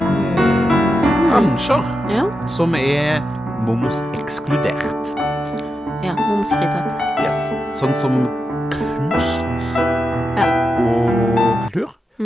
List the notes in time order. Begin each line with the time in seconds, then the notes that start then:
Already playing: F#1 F#2 A#3 E4
0.06 C#3
0.37 F#2 A#3 F#4
0.69 C#3 G3 E4
1.03 B1 B2 F#3 D4
1.37 F#3
1.70 B2
2.04 F#3
2.39 B2
2.73 F#3
3.10 B2
3.46 F#3
3.82 D3 F#4 A4 D5
4.16 A3
4.50 D3 F#4 A4 D5
4.84 A3
5.17 D3 A4 D5 F#5
5.53 A3
5.87 D3
6.17 A3 A5
6.51 D3 D5 G5
6.85 A3
6.99 F#5
7.17 D3 G4 A4 E5
7.51 A3
7.84 D3 G4 A4 D5
8.16 A3
8.50 D3
8.80 A3
9.11 E2 G4 B4 E5
9.47 B2
9.75 E3 G4 B4 E5
10.12 B2
10.41 E3 B4 E5 G5
10.76 B2
11.07 G3
11.37 B2 A5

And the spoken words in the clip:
Eh, Bransjer Ja, som er momsekskludert. ja momsfritatt. Yes. Sånn som kunst Ja. og kultur.